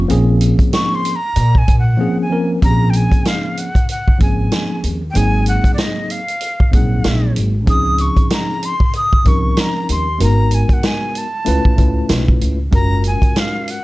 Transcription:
0.08 A#1 F3 A#3 C4 C#4 G#4, closed hi-hat
0.41 closed hi-hat
0.59 kick, closed hi-hat
0.73 C#6, snare, closed hi-hat
0.95 C6
1.05 closed hi-hat
1.16 A#5
1.36 A#2, closed hi-hat
1.55 G#5, kick
1.68 A#2, kick, closed hi-hat
1.79 F#5
1.97 F3 A#3 C4 C#4 G#4
2.22 G#5
2.29 F3 A#3 C4 C#4 A#4
2.61 A#1 F3 A#3 C4 C#4 G4 A#5, kick, closed hi-hat
2.71 G#4
2.90 G5, closed hi-hat
2.96 G#5
3.12 kick, closed hi-hat
3.25 F5, snare, closed hi-hat
3.57 F#5, closed hi-hat
3.75 kick, closed hi-hat
3.89 F#5, closed hi-hat
4.08 muted upright bass stroke, kick
4.19 G#1 F3 A#3 C4 C#4 G#4 G#5, kick, closed hi-hat
4.52 snare, closed hi-hat
4.84 D#2, closed hi-hat
5.11 F#3 A#3 G5
5.15 G#1 C4 D#4 G#4 G#5, closed hi-hat
5.46 F#5, closed hi-hat
5.64 kick, closed hi-hat
5.74 D5, closed hi-hat
5.78 D#5, snare
6.10 F5, closed hi-hat
6.28 closed hi-hat
6.41 closed hi-hat
6.60 muted upright bass stroke, kick
6.71 A#1 F#3 A#3 C4 D#4 G#4 F#5, kick, closed hi-hat
7.04 A#1, snare, closed hi-hat
7.36 G#1, closed hi-hat
7.66 C#2 F3 C4 C#4 D#4 G#4 D#6, kick, closed hi-hat
7.98 C#6, closed hi-hat
8.17 kick, closed hi-hat
8.30 A#5, snare, closed hi-hat
8.63 C6, closed hi-hat
8.80 kick
8.93 D#6, closed hi-hat
9.13 muted upright bass stroke, kick
9.24 C2 F3 C4 C#4 D#4 A#4 C#6, kick, closed hi-hat
9.57 A#5, snare, closed hi-hat
9.89 D#2 C6, closed hi-hat
10.18 G#1 G#3 B3 D#4 F#4 A#4, closed hi-hat
10.23 A#5
10.51 G#5, closed hi-hat
10.69 kick, closed hi-hat
10.73 F#5
10.83 G#5, snare, closed hi-hat
11.15 A5, closed hi-hat
11.45 C#2 A3 C#4 E4 F4 B4, closed hi-hat
11.65 muted upright bass stroke, kick
11.76 C#2 A3 C#4 E4 F4 B4, kick, closed hi-hat
12.09 B1, snare, closed hi-hat
12.28 kick
12.41 C#2, closed hi-hat
12.71 F#1 G#3 C#4 F4 F#4 A#4 A#5, kick, closed hi-hat
13.04 G#5, closed hi-hat
13.22 kick, closed hi-hat
13.36 F5, snare, closed hi-hat
13.68 F#5, closed hi-hat

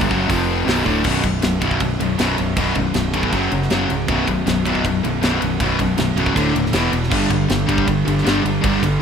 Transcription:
0.01 G1 G2 D3, kick
0.07 F#1 F#2 C#3 F#3, kick
0.27 F1 F2 C3 F3, kick, open hi-hat
0.65 B0 B1 F#2 B2, snare, open hi-hat
0.85 D1 D2 A2 D3, kick
1.04 B0 B1 F#2 B2, kick, crash
1.23 B0 B1 F#2, kick, ride
1.42 B0 B1 F#2, snare, ride
1.60 B0 B1 F#2 B2, kick, ride
1.71 kick
1.80 B0 B1 F#2, kick, ride
1.99 B0 B1 F#2 B2, ride
2.18 B0 B1 F#2 B2, snare, ride
2.24 B2
2.37 B0 B1 F#2, ride
2.56 B0 B1 F#2 B2, kick, ride
2.75 B0 B1 F#2, kick, ride
2.94 B0 B1 F#2, snare, ride
3.14 B0 B1 F#2 B2, kick, ride
3.23 kick
3.32 F#1 F#2 C#3 F#3, kick, ride
3.37 F#3
3.51 F#1 F#2 C#3, ride
3.62 snare
3.70 F#1 F#2 C#3 F#3, snare, ride
3.90 C#1 F#2 C#3, ride
4.08 B0 B1 F#2 B2, kick, ride
4.27 B0 B1 F#2, kick, ride
4.46 B0 B1 F#2, snare, ride
4.65 B0 B1 F#2 B2, kick, ride
4.75 kick
4.84 B0 B1 F#2, kick, ride
5.03 B0 B1 F#2 B2, ride
5.08 B1
5.21 B0 B1 F#2 B2, snare, ride
5.40 B0 B1 F#2, ride
5.60 B0 B1 F#2 B2, kick, ride
5.79 B0 B1 F#2, kick, ride
5.97 B0 B1 F#2, snare, ride
6.16 C#1 B1 F#2 B2, ride
6.26 kick
6.36 D1 D2 A2 D3, kick, ride
6.40 D3
6.54 D#1 D2 A2, ride
6.66 snare
6.73 E1 E2 B2 E3, snare, ride
6.91 E1 E2 B2, ride
7.04 snare
7.10 G1 G2 D3 G3, kick, crash
7.16 G3
7.29 G1 G2 D3, kick, ride
7.48 G1 G2 D3, snare, ride
7.67 G1 G2 D3 G3, kick, ride
7.78 kick
7.85 G1 G2 D3, kick, ride
8.05 G1 G2 D3 G3, ride
8.10 G2
8.18 snare
8.23 G1 G2 D3 G3, ride
8.27 D3 G3, snare
8.43 G1 G2 D3, ride
8.61 G1 G2 D3 G3, kick, ride
8.67 D3 G3
8.80 G1 G2 D3, kick, ride

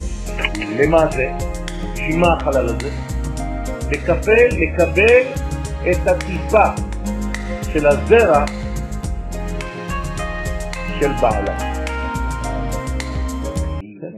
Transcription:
Already playing: F3 D#4 G#4
0.00 F1
0.25 F3 F4 G#4 D#5, shaker
0.42 shaker
0.55 finger snap, open hi-hat, shaker
0.68 F3 F4 G#4 D#5
0.83 D#1, kick, high conga, shaker
0.98 open hi-hat, low conga, shaker
1.09 F3 F4 G#4 F5, kick, open hi-hat, shaker
1.38 F3 F4 G#4 C5, kick, shaker
1.55 open hi-hat, shaker
1.68 finger snap, open hi-hat, shaker
1.81 F3 F4 G#4 D#5, high conga
1.96 shaker
2.10 C3 C4 A#4 D#5, shaker
2.24 C2 C3 A#3 D#4, kick, open hi-hat, high conga, shaker
2.40 finger snap
2.51 C3 C4 A#4 D#5, shaker
2.68 shaker
2.80 finger snap, open hi-hat, shaker
2.95 C3 C4 A#4 D#5
3.09 A#1, kick, high conga, shaker
3.24 open hi-hat, low conga, shaker
3.36 G1 C3 C4 A#4 F5, open hi-hat, shaker
3.64 C3 C4 A#4 C5, shaker
3.81 C2, kick, open hi-hat, shaker
3.94 finger snap, open hi-hat, shaker
4.08 C3 C4 A#4 D#5, kick
4.23 shaker
4.36 D#3 D#4 G#4 C#5, shaker
4.51 D#2 D#3 C#4 G#4, kick, open hi-hat, high conga, shaker
4.78 D#3 D#4 G#4 C#5, shaker
4.96 shaker
5.08 finger snap, open hi-hat, shaker
5.22 D#3 D#4 G#4 C#5
5.34 C#2, kick, high conga, shaker
5.51 open hi-hat, low conga, shaker
5.63 D#3 D#4 G#4 D#5, kick, open hi-hat, shaker
5.91 D#3 D#4 G#4 C5, kick, shaker
6.08 open hi-hat, shaker
6.21 finger snap, open hi-hat, shaker
6.35 D#3 D#4 G#4 C#5, high conga
6.49 shaker
6.63 G#3 F4 A#4 C5, shaker
6.77 G#1 G#3 C4 F4, kick, open hi-hat, high conga, shaker
6.93 finger snap, open hi-hat
7.04 G#3 F4 A#4 C5, shaker
7.22 shaker
7.34 finger snap, open hi-hat, shaker
7.47 G#3 F4 A#4 C5
7.62 F1, kick, high conga, shaker
7.78 open hi-hat, low conga, shaker
7.89 D#2 G#3 F4 A#4 D#5, open hi-hat, shaker
8.07 open hi-hat
8.19 shaker
8.33 G#1 G#3 F4 A#4 C5, kick, open hi-hat, shaker
8.47 finger snap, open hi-hat, shaker
8.61 G#3 F4 A#4 C5, kick
8.76 A#1, low conga, shaker
8.90 G#1, shaker
9.03 F1 F3 D#4 G#4 C6, kick, open hi-hat, high conga, shaker
9.31 F3 F4 G#4 D#5, shaker
9.48 shaker
9.61 C5, finger snap, open hi-hat, shaker
9.74 F3 F4 G#4 D#5
9.88 D#1 C#5, kick, high conga, shaker
10.04 open hi-hat, low conga, shaker
10.16 F3 F4 G#4 D#5 F5, kick, open hi-hat, shaker
10.44 F3 F4 G#4 C5, kick, shaker
10.60 open hi-hat, shaker
10.73 C5, finger snap, open hi-hat, shaker
10.87 F3 F4 G#4 D#5, high conga
11.02 G#4, shaker
11.16 C3 C4 A#4 D#5, shaker
11.30 C2 C3 A#3 G4, kick, open hi-hat, high conga, shaker
11.47 finger snap
11.56 C3 C4 A#4 D#5, shaker
11.61 G#4
11.74 shaker
11.87 A#4, finger snap, open hi-hat, shaker
12.01 C3 C4 A#4 D#5
12.14 A#1, kick, high conga, shaker
12.29 open hi-hat, low conga, shaker
12.41 G1 C3 C4 A#4 F5, open hi-hat, shaker
12.69 C3 C4 A#4 C5, shaker
12.87 C2, kick, open hi-hat, shaker
13.00 finger snap, open hi-hat, shaker
13.14 C3 C4 A#4 D#5, kick
13.29 shaker
13.42 D#3 D#4 G#4 C#5, shaker
13.56 D#2 D#3 C#4 G#4, kick, open hi-hat, high conga, shaker

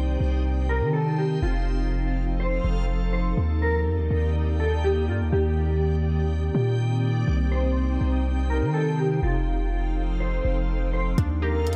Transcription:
Already playing: C2 C3 C4 D#4 G4 C5 G5
0.20 C2
0.69 A#4
0.81 D#3
0.93 A4
1.18 G4
1.42 F1 F3 D#4 F4 A4 F5
2.40 C5
2.64 F1
3.13 C5
3.37 D#2 D#3 A#3 G4 D5 G5
3.62 A#4
3.86 F2
3.98 D#2
4.11 D#2
4.60 A4
4.84 G4
5.08 G2 F4
5.20 D#2
5.32 D#2 C4 G4
6.55 A#2
7.28 C2 C3 D#4 C5 G5
7.52 C5
8.01 C2
8.50 A#4
8.62 D#3
8.74 A4
8.99 G4
9.23 F1 F3 F4 A4 F5
10.20 C5
10.45 F1
10.93 C5
11.18 D#2 D#3 A#3 D4 G4 D5 G5, kick, closed hi-hat
11.42 G4 A#4
11.67 F2, closed hi-hat

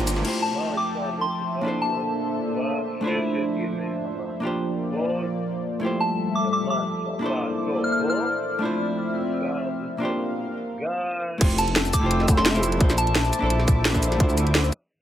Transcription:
Already playing: A#3 D4 F4 G4 C5 A#5 D6
0.00 G1
0.07 closed hi-hat, ride, shaker
0.16 snare
0.22 F3 A3 E4 F4 E5 G5 A5, crash
0.26 G4 C5
0.42 A5
0.77 D6
1.21 C6
1.61 A#3 D4 E4 A4 C5
1.66 A4 C5
1.82 A5
3.01 F3 A3 D4 E4
3.06 F4 C5
4.40 A#3 D4 F4 D5
4.45 G4 C5
5.80 G3 A3 E4 F4 A4 E5
5.85 G4 C5
6.00 A5
6.35 D6
6.53 D6
6.70 D6
7.19 A#3 D4 E4 A4 C5 D5
7.24 A4 C5
7.84 F6
7.92 F6
8.10 F6
8.59 F3 A3 C4 D4 E4 E5
8.64 F4 C5
9.98 A#3 D4 F4 A#4 F5
10.03 G4 C5
11.38 F1 A3 E4 F4 A4 G5 E6, kick, closed hi-hat, crash
11.43 G4 C5
11.50 shaker
11.58 A5, closed hi-hat, shaker
11.68 F1, closed hi-hat
11.76 snare, closed hi-hat
11.85 shaker
11.93 D6, kick, closed hi-hat, shaker
11.99 F1 A3 E4 F4
12.04 G4 C5
12.11 closed hi-hat
12.20 snare
12.28 F1, kick, closed hi-hat, shaker
12.37 C6, snare
12.46 snare, closed hi-hat
12.53 F1 A3 E4 F4 G4 C5, shaker
12.63 closed hi-hat, shaker
12.72 closed hi-hat
12.77 A#1 A#3 D4 E4 C5 E5 A5 D6, kick, closed hi-hat
12.82 A4 C5
12.90 snare, shaker
12.98 A5, closed hi-hat, shaker
13.07 A#1, closed hi-hat
13.15 snare, closed hi-hat
13.25 shaker
13.33 closed hi-hat, shaker
13.39 A#1 A#3 D4 E4
13.44 A4 C5
13.50 closed hi-hat
13.60 snare
13.68 A#1, kick, closed hi-hat, shaker
13.85 snare, closed hi-hat
13.93 A#1 A#3 D4 E4 A4 C5, kick, shaker
14.03 closed hi-hat, shaker
14.12 snare, closed hi-hat
14.17 D2 A3 D4 E4 D6, kick, closed hi-hat
14.22 F4 C5
14.29 shaker
14.38 closed hi-hat, shaker
14.47 D2, closed hi-hat
14.55 snare, closed hi-hat
14.64 shaker

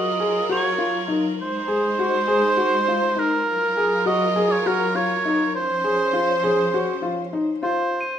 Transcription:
Already playing: F#3 F4 A#4 D#5
0.20 G#4
0.49 F#4 C#5 F7
0.57 G#7
0.78 F4
1.08 D#4
1.38 G#3 D#4 C5
1.68 G#4
1.99 F#4
2.28 G#4
2.57 F#4
2.88 F4
3.16 D#4 A#4
3.46 F#3 F4 A#4
3.77 G#4
4.06 F#4 D#5
4.36 G#4
4.51 C#5
4.66 F#4 A#4
4.95 F4 C#5
5.25 D#4
5.56 F3 C#4 C5
5.84 G#4
6.13 F4
6.44 G#4
6.74 F#4
7.02 F4
7.33 D#4
7.63 F4 C5
8.01 D#7

